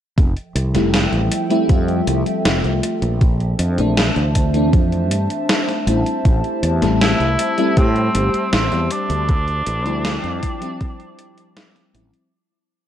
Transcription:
0.18 0.33 F1 medium
0.18 3.19 F3 medium
0.18 3.19 A4 medium
0.18 3.19 E5 medium
0.18 3.19 G5 medium
0.18 kick loud
0.18 closed hi-hat medium
0.37 closed hi-hat soft
0.55 0.76 C2 medium
0.55 closed hi-hat loud
0.74 1.05 F1 loud
0.74 1.46 G3 medium
0.74 1.46 A3 medium
0.74 1.46 C4 medium
0.74 1.46 E4 medium
0.74 snare soft
0.74 closed hi-hat medium
0.94 snare loud
0.94 closed hi-hat medium
1.12 1.28 A1 medium
1.12 closed hi-hat soft
1.32 closed hi-hat loud
1.50 1.66 G3 medium
1.50 1.66 A3 medium
1.50 1.67 C4 medium
1.50 1.67 E4 loud
1.50 closed hi-hat medium
1.68 2.00 F2 medium
1.68 3.18 G3 medium
1.68 3.19 A3 medium
1.68 3.19 C4 medium
1.68 3.20 F4 loud
1.68 kick loud
1.68 closed hi-hat medium
1.88 closed hi-hat soft
2.07 2.23 C2 medium
2.07 closed hi-hat medium
2.26 closed hi-hat soft
2.45 2.61 F1 medium
2.45 snare loud
2.45 closed hi-hat medium
2.64 2.80 C2 medium
2.64 closed hi-hat soft
2.83 closed hi-hat medium
3.02 3.53 A#1 loud
3.02 closed hi-hat medium
3.21 5.85 D4 medium
3.21 9.25 C5 medium
3.21 12.29 E5 medium
3.21 9.25 A5 loud
3.21 kick loud
3.21 closed hi-hat medium
3.40 closed hi-hat soft
3.59 3.80 F2 medium
3.59 closed hi-hat loud
3.78 4.09 A#1 medium
3.78 4.49 E3 medium
3.78 4.50 A3 medium
3.78 4.50 C4 medium
3.78 4.50 D4 medium
3.78 closed hi-hat medium
3.97 snare loud
3.97 closed hi-hat medium
4.16 4.73 D2 medium
4.16 closed hi-hat soft
4.35 kick medium
4.35 closed hi-hat loud
4.53 5.82 E3 medium
4.53 5.83 A3 medium
4.53 5.83 C4 medium
4.53 5.84 D4 medium
4.53 closed hi-hat medium
4.73 5.11 F2 medium
4.73 kick loud
4.73 closed hi-hat medium
4.92 closed hi-hat soft
5.11 5.27 G2 medium
5.11 closed hi-hat loud
5.30 closed hi-hat medium
5.49 snare loud
5.49 closed hi-hat medium
5.69 snare soft
5.69 closed hi-hat soft
5.86 6.02 A1 loud
5.86 6.77 G3 medium
5.86 6.78 A3 medium
5.86 6.78 C4 medium
5.86 6.79 E4 medium
5.86 9.26 G4 medium
5.86 closed hi-hat loud
6.06 closed hi-hat medium
6.25 6.41 A1 medium
6.25 kick loud
6.25 closed hi-hat soft
6.44 closed hi-hat soft
6.63 6.83 E2 medium
6.63 closed hi-hat medium
6.82 7.13 A1 medium
6.82 7.53 G3 medium
6.82 7.53 A3 medium
6.82 7.54 C4 medium
6.82 7.54 E4 loud
6.82 snare soft
6.82 closed hi-hat medium
7.01 7.73 E4 loud
7.01 snare loud
7.01 closed hi-hat medium
7.20 7.35 C2 medium
7.20 closed hi-hat soft
7.39 closed hi-hat loud
7.58 7.74 G3 medium
7.58 7.74 A3 medium
7.58 7.75 C4 medium
7.58 7.75 E4 loud
7.58 closed hi-hat medium
7.76 8.08 A2 medium
7.76 9.26 G3 medium
7.76 9.27 A3 medium
7.76 8.49 C4 loud
7.76 9.27 C4 medium
7.76 9.28 G4 loud
7.76 kick loud
7.76 closed hi-hat medium
7.96 closed hi-hat soft
8.15 8.30 G1 loud
8.15 closed hi-hat medium
8.34 closed hi-hat soft
8.53 8.68 A1 medium
8.53 8.93 C4 medium
8.53 snare loud
8.53 closed hi-hat medium
8.72 8.87 E2 medium
8.72 closed hi-hat soft
8.91 11.57 D4 loud
8.91 closed hi-hat medium
9.10 9.61 D2 loud
9.10 closed hi-hat medium
9.29 12.30 F3 medium
9.29 12.30 C5 medium
9.29 12.30 G5 loud
9.29 kick loud
9.29 closed hi-hat soft
9.48 closed hi-hat soft
9.66 9.86 A1 medium
9.66 closed hi-hat medium
9.85 10.17 D2 medium
9.85 10.57 F3 medium
9.85 10.57 G3 medium
9.85 10.57 C4 medium
9.85 10.58 E4 medium
9.85 closed hi-hat soft
10.05 snare loud
10.05 closed hi-hat medium
10.24 10.39 F2 medium
10.24 closed hi-hat soft
10.43 kick medium
10.43 closed hi-hat medium
10.60 11.89 F3 medium
10.60 11.90 G3 medium
10.60 11.90 C4 medium
10.60 11.91 E4 medium
10.60 closed hi-hat medium
10.81 kick loud
10.81 closed hi-hat soft
11.00 closed hi-hat soft
11.19 closed hi-hat medium
11.38 closed hi-hat soft
11.57 snare loud
11.57 closed hi-hat medium
11.76 snare soft
11.76 closed hi-hat soft
11.94 12.10 A1 medium
11.94 12.30 F3 medium
11.94 12.30 G3 medium
11.94 12.30 C4 medium
11.94 12.31 E4 medium
11.94 closed hi-hat medium
12.14 closed hi-hat medium

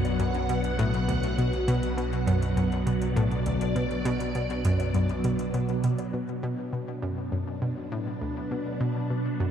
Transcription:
0.00 6.10 B1 medium
0.00 0.18 F#2 loud
0.00 6.13 B2 medium
0.00 6.13 F#3 medium
0.00 6.14 D4 medium
0.00 6.13 B4 medium
0.00 2.77 F#5 medium
0.05 closed hi-hat medium
0.05 low woodblock medium
0.19 0.39 F#2 medium
0.19 closed hi-hat soft
0.34 closed hi-hat soft
0.49 0.61 B2 medium
0.49 closed hi-hat medium
0.64 closed hi-hat medium
0.79 1.07 A2 loud
0.79 closed hi-hat medium
0.94 closed hi-hat soft
1.08 1.28 D2 medium
1.08 closed hi-hat medium
1.23 closed hi-hat medium
1.38 1.50 B2 medium
1.38 closed hi-hat medium
1.53 closed hi-hat soft
1.68 1.79 B2 loud
1.68 closed hi-hat medium
1.83 closed hi-hat medium
1.98 2.17 B2 medium
1.98 closed hi-hat soft
2.13 closed hi-hat soft
2.27 2.55 F#2 loud
2.27 closed hi-hat loud
2.42 closed hi-hat medium
2.57 2.76 F#2 medium
2.57 closed hi-hat medium
2.72 6.16 D5 medium
2.72 closed hi-hat soft
2.87 2.98 B2 medium
2.87 closed hi-hat medium
3.02 closed hi-hat soft
3.16 3.45 A2 loud
3.16 closed hi-hat soft
3.31 closed hi-hat soft
3.46 3.65 D2 medium
3.46 closed hi-hat medium
3.61 closed hi-hat medium
3.76 3.87 B2 medium
3.76 closed hi-hat soft
3.91 closed hi-hat soft
4.05 4.17 B2 loud
4.05 closed hi-hat medium
4.20 closed hi-hat medium
4.35 4.54 B2 medium
4.35 closed hi-hat soft
4.50 closed hi-hat soft
4.65 4.93 F#2 loud
4.65 closed hi-hat loud
4.80 closed hi-hat medium
4.80 low woodblock medium
4.94 5.14 F#2 medium
4.94 closed hi-hat soft
5.09 closed hi-hat soft
5.24 5.53 B2 medium
5.24 closed hi-hat medium
5.39 closed hi-hat medium
5.54 5.73 B2 medium
5.54 closed hi-hat soft
5.69 closed hi-hat soft
5.84 5.95 B2 medium
5.84 closed hi-hat medium
5.98 closed hi-hat medium
5.98 low woodblock medium
6.13 6.25 B2 medium
6.13 9.50 B2 medium
6.31 9.50 F#3 medium
6.31 9.50 D4 medium
6.43 6.55 B2 loud
6.73 6.92 B2 medium
7.02 7.31 F#2 medium
7.32 7.51 F#2 medium
7.54 9.50 B4 medium
7.62 7.73 B2 medium
7.92 8.20 A2 medium
8.07 9.50 F#5 medium
8.21 8.41 D2 medium
8.51 8.63 B2 medium
8.81 8.92 B2 medium
9.10 9.30 B2 medium
9.40 9.50 F#2 medium

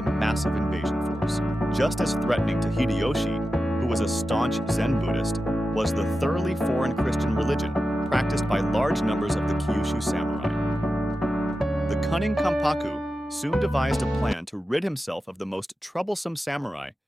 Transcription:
0.06 1.18 D2 medium
0.06 0.32 F#3 medium
0.06 0.33 A3 medium
0.06 0.33 D4 medium
0.45 0.71 F#3 soft
0.45 0.71 A3 soft
0.45 0.71 D4 medium
0.83 1.10 F#3 medium
0.83 1.10 A3 medium
0.83 1.10 D4 medium
1.22 2.34 A1 medium
1.22 1.48 F#3 medium
1.22 1.48 A3 medium
1.22 1.48 D4 medium
1.60 1.87 F#3 medium
1.60 1.87 A3 soft
1.60 1.87 D4 medium
1.99 2.25 F#3 medium
1.99 2.25 A3 medium
1.99 2.26 D4 medium
2.37 3.50 A1 medium
2.37 2.64 E3 medium
2.37 2.64 A3 medium
2.37 2.64 C#4 medium
2.76 3.03 E3 soft
2.76 3.03 A3 soft
2.76 3.03 C#4 medium
3.14 3.41 E3 soft
3.14 3.41 A3 soft
3.14 3.41 C#4 medium
3.53 4.66 E2 medium
3.53 3.80 E3 medium
3.53 3.80 A3 medium
3.53 3.80 C#4 medium
3.91 4.18 E3 medium
3.91 4.18 A3 soft
3.91 4.18 C#4 medium
4.30 4.57 E3 medium
4.30 4.57 A3 medium
4.30 4.57 C#4 medium
4.69 5.81 A1 medium
4.69 4.95 E3 medium
4.69 4.95 A3 medium
4.69 4.95 C#4 medium
5.07 5.34 E3 medium
5.07 5.34 A3 soft
5.07 5.34 C#4 medium
5.46 5.72 E3 medium
5.46 5.72 A3 soft
5.46 5.72 C#4 medium
5.84 6.96 E2 medium
5.84 6.10 E3 medium
5.84 6.11 A3 medium
5.84 6.11 C#4 medium
6.23 6.49 E3 medium
6.23 6.49 A3 medium
6.23 6.49 C#4 medium
6.60 6.87 E3 medium
6.60 6.87 A3 medium
6.60 6.87 C#4 medium
6.98 8.11 D2 medium
6.98 7.25 F#3 medium
6.98 7.25 A3 medium
6.98 7.25 D4 medium
7.36 7.63 F#3 medium
7.36 7.63 A3 soft
7.36 7.63 D4 medium
7.75 8.02 F#3 medium
7.75 8.02 A3 medium
7.75 8.02 D4 medium
8.13 9.25 A1 medium
8.13 8.40 F#3 medium
8.13 8.40 A3 medium
8.13 8.40 D4 medium
8.52 8.78 F#3 medium
8.52 8.78 A3 medium
8.52 8.79 D4 medium
8.90 9.16 F#3 medium
8.90 9.17 A3 medium
8.90 9.17 D4 medium
9.29 10.41 D2 medium
9.29 9.55 F#3 medium
9.29 9.55 A3 medium
9.29 9.55 D4 medium
9.68 9.94 F#3 medium
9.68 9.94 A3 soft
9.68 9.94 D4 medium
10.06 10.32 F#3 soft
10.06 10.32 A3 soft
10.06 10.33 D4 medium
10.44 11.57 A1 medium
10.44 10.70 F#3 medium
10.44 10.71 A3 medium
10.44 10.71 D4 medium
10.82 11.09 F#3 soft
10.82 11.09 A3 soft
10.82 11.09 D4 medium
11.21 11.48 F#3 medium
11.21 11.48 A3 medium
11.21 11.48 D4 medium
11.60 13.50 D2 medium
11.60 12.12 F#3 soft
11.60 12.12 A3 soft
11.60 12.34 C#4 medium
11.60 12.12 D4 soft
11.60 12.34 C#5 medium
12.37 13.50 D4 medium
12.37 13.57 D5 medium
13.53 13.90 D2 medium
13.53 13.63 B3 medium
13.53 13.62 B4 medium
13.91 14.33 C#2 medium
13.91 14.33 A3 medium
13.91 14.33 B3 soft
13.91 14.33 C#4 medium
13.91 14.33 A4 medium
13.91 snare soft

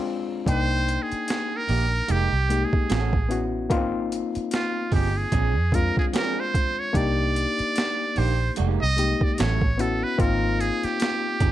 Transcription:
0.00 0.48 G#3 loud
0.00 0.48 C4 loud
0.00 0.47 D4 loud
0.00 0.47 F4 loud
0.46 0.97 C2 medium
0.46 1.69 A#3 medium
0.46 1.70 D4 medium
0.46 1.70 D#4 medium
0.46 1.04 C5 medium
0.46 1.70 G5 medium
0.46 kick loud
0.46 closed hi-hat medium
0.89 closed hi-hat medium
1.02 1.58 G#4 medium
1.12 muted fingered electric bass stroke soft
1.12 closed hi-hat soft
1.28 snare medium
1.28 closed hi-hat medium
1.56 2.13 A#4 medium
1.68 2.00 A#1 medium
1.68 1.84 D#3 medium
1.68 1.85 A#3 medium
1.68 1.85 D4 medium
1.68 1.85 G4 medium
1.68 open hi-hat soft
2.08 2.27 F1 medium
2.08 2.29 G#3 medium
2.08 2.29 A#3 medium
2.08 2.30 D#4 medium
2.08 2.30 G4 medium
2.08 2.66 G4 medium
2.08 closed hi-hat medium
2.32 2.64 C2 medium
2.49 2.89 G#3 medium
2.49 2.90 A#3 medium
2.49 2.90 D#4 medium
2.49 2.91 G4 medium
2.49 closed hi-hat medium
2.65 3.44 G#4 medium
2.73 kick medium
2.90 3.72 A1 medium
2.90 3.13 A3 medium
2.90 3.13 C#4 medium
2.90 3.13 F#4 medium
2.90 3.13 A4 medium
2.90 snare medium
2.90 closed hi-hat medium
3.13 kick medium
3.29 3.61 B3 medium
3.29 3.62 C#4 medium
3.29 3.62 E4 medium
3.29 3.63 F#4 medium
3.29 closed hi-hat medium
3.70 4.21 G#1 loud
3.70 4.93 A#3 loud
3.70 3.78 B3 medium
3.70 4.94 D#4 loud
3.70 4.94 F4 loud
3.70 kick loud
3.70 closed hi-hat medium
3.77 4.97 C4 loud
4.12 closed hi-hat medium
4.35 muted fingered electric bass stroke soft
4.35 closed hi-hat soft
4.51 4.90 F4 medium
4.51 snare medium
4.51 closed hi-hat medium
4.91 5.24 G1 medium
4.91 5.08 F3 medium
4.91 5.09 C4 medium
4.91 5.09 D#4 medium
4.91 5.19 G4 medium
4.91 5.09 G#4 medium
4.91 kick medium
4.91 open hi-hat soft
5.17 5.76 G#4 medium
5.32 5.59 A#1 medium
5.32 5.53 F3 medium
5.32 5.54 C4 medium
5.32 5.54 D4 medium
5.32 5.54 G#4 medium
5.32 kick medium
5.32 closed hi-hat medium
5.59 5.89 F2 medium
5.72 6.67 G#3 medium
5.72 6.67 C4 medium
5.72 6.68 D4 medium
5.72 6.68 F4 medium
5.72 5.97 A#4 medium
5.72 kick medium
5.72 closed hi-hat medium
5.97 6.06 G#4 medium
5.97 kick medium
6.13 6.37 F3 medium
6.13 6.37 C4 medium
6.13 6.37 D4 medium
6.13 6.37 G#4 medium
6.13 6.41 A#4 medium
6.13 snare loud
6.13 closed hi-hat medium
6.40 6.81 C5 medium
6.55 kick medium
6.55 closed hi-hat medium
6.79 6.98 C#5 medium
6.93 7.45 C2 medium
6.93 8.17 A#3 medium
6.93 8.17 D4 medium
6.93 8.18 D#4 medium
6.93 8.18 G4 loud
6.93 8.20 D5 loud
6.93 kick loud
6.93 closed hi-hat medium
7.36 closed hi-hat medium
7.59 muted fingered electric bass stroke soft
7.59 closed hi-hat soft
7.76 snare medium
7.76 closed hi-hat medium
8.16 8.49 A#1 medium
8.16 8.33 D#3 medium
8.16 8.33 A#3 medium
8.16 8.34 D4 medium
8.16 8.34 G4 medium
8.16 8.52 C5 medium
8.16 open hi-hat soft
8.56 8.77 F1 medium
8.56 8.80 G#3 medium
8.56 8.80 A#3 medium
8.56 8.81 D#4 loud
8.56 8.81 G4 medium
8.56 closed hi-hat medium
8.82 9.13 C2 medium
8.82 9.25 D#5 loud
8.97 9.38 G#3 medium
8.97 9.38 A#3 medium
8.97 9.38 D#4 medium
8.97 9.39 G4 medium
8.97 closed hi-hat medium
9.21 9.36 D5 medium
9.21 kick medium
9.34 9.42 D#5 medium
9.34 closed hi-hat medium
9.39 10.03 A1 loud
9.39 9.59 F#3 medium
9.39 9.60 C#4 medium
9.39 9.60 E4 medium
9.39 9.60 A4 medium
9.39 9.82 C#5 medium
9.39 snare loud
9.61 kick medium
9.78 10.10 B3 medium
9.78 10.11 C#4 medium
9.78 10.11 E4 medium
9.78 10.12 F#4 medium
9.78 10.05 A4 medium
9.78 closed hi-hat medium
10.03 10.21 B4 medium
10.18 10.70 G#1 loud
10.18 11.42 A#3 medium
10.18 11.42 C4 medium
10.18 11.42 D#4 medium
10.18 11.42 F4 loud
10.18 10.62 A#4 medium
10.18 kick loud
10.18 closed hi-hat medium
10.61 10.86 G#4 loud
10.61 closed hi-hat medium
10.83 11.52 G4 medium
10.83 muted fingered electric bass stroke soft
10.83 snare soft
10.83 closed hi-hat soft
11.00 snare medium
11.00 closed hi-hat medium
11.40 11.52 G1 medium
11.40 11.52 F3 medium
11.40 11.52 C4 medium
11.40 11.52 D#4 medium
11.40 11.52 G#4 medium
11.40 kick medium
11.40 closed hi-hat medium

